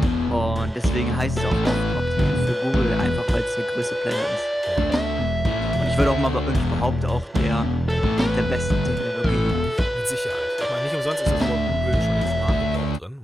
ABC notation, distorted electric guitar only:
X:1
M:4/4
L:1/16
Q:"Swing" 1/4=74
K:Clyd
V:1 name="Distorted electric guitar" clef=bass
[E,,B,,] [E,,B,,]2 z [D,A,] [E,,B,,]2 [A,,E,A,]2 [E,,B,,] [G,,D,] [E,,B,,] z [A,,E,] [E,,B,,] z | z6 z [D,A,D]2 [E,,B,,] [A,,E,A,]2 [E,,B,,] [D,A,D]3 | [E,,B,,] [E,,B,,]2 z [D,A,] [E,,B,,]2 [A,,E,A,]2 [E,,B,,] [G,,D,] [E,,B,,] z [A,,E,] [E,,B,,] z | z6 z [D,A,D]2 [E,,B,,] [A,,E,A,]2 [E,,B,,] [D,A,D]3 |]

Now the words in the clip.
Und deswegen heißt es auch oft optimieren für Google, einfach weil es der größte Player ist. Ja. ja. Und ich würde auch mal, und ich behaupte auch der mit der besten Technologie. Mit Sicherheit. Ich meine, nicht umsonst ist das Wort googeln schon im Sprachgebrauch drin.